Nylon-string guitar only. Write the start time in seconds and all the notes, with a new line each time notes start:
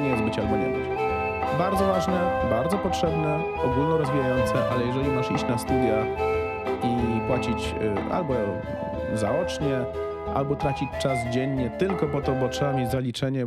Already playing: E2
0.12 A3 C4 E4
0.45 C3
0.76 G3 C4 E4
1.10 G2
1.41 G3 C4 E4
1.75 G2
2.06 G3 C4 E4
2.40 G2
2.72 G3 C4 E4
3.06 E3
3.39 B3 E4 G#4
3.71 B2
4.03 G#3 E4 G#4
4.38 A2
4.70 A3 C4 E4
5.02 E2
5.36 A3 C4 E4
5.69 C3
6.00 G3 C4 E4
6.33 G2
6.65 G3 C4 E4
6.99 A2
7.31 A3 C4 E4
7.64 E2
7.97 A3 C4 E4
8.30 A2
8.64 C4
8.95 E4
9.28 C4
9.62 E2
9.95 E3
10.26 G#3
10.60 E3
10.93 D3
11.25 F4
11.58 A3
11.90 F4
12.23 C3
12.57 E4
12.89 G4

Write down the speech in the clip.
nie jest być albo nie być. Bardzo ważne, bardzo potrzebne, ogólnorozwijające, ale jeżeli masz iść na studia i płacić y, albo zaocznie, albo tracić czas dziennie tylko po to, bo trzeba mieć zaliczenie,